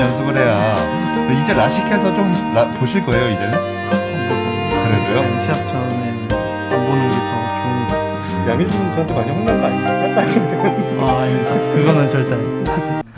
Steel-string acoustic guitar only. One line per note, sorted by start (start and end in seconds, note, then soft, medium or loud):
0.00 0.67 D#3 medium
0.00 1.94 D#4 medium
0.00 0.36 G4 medium
0.36 3.86 G4 medium
0.74 1.45 G3 medium
1.15 2.74 A#3 medium
1.55 2.26 A#2 medium
1.95 3.09 D#4 medium
2.34 3.05 G3 medium
2.74 4.31 A#3 medium
3.12 3.83 G2 medium
3.12 5.10 F4 medium
3.91 4.63 G3 medium
4.32 5.90 A#3 medium
4.72 5.43 D3 medium
5.11 6.25 F4 medium
5.50 6.22 G3 medium
5.91 7.49 A#3 medium
6.30 7.01 G2 medium
6.30 8.30 D#4 medium
6.71 9.51 G4 medium
7.09 7.80 G3 medium
7.89 8.60 G2 medium
8.30 9.50 D#4 medium
8.69 9.08 A2 medium
9.08 9.48 A#2 medium
9.49 10.20 C3 medium
9.49 10.27 G3 medium
9.49 10.67 C4 medium
9.49 11.48 D#4 medium
9.49 9.89 G4 medium
9.89 13.01 G4 medium
10.28 10.99 G3 medium
10.68 12.26 C4 medium
11.08 11.79 G2 medium
11.49 12.62 D#4 medium
11.86 12.58 G3 medium
12.27 12.61 C4 medium
12.65 13.01 D#3 medium
12.65 13.01 D#4 medium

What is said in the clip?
연습을 해야 이제 라식해서 좀 라- 보실 거예요 이제는. 안볼 겁니다. 그래도요? 시합 전에는 안 보는 게더 좋은 것 같습니다. 음. 양의지 선수한테 많이 혼난 거 아닙니까? 사인. 아, 아닙니다. 그거는 절대 아닙니다.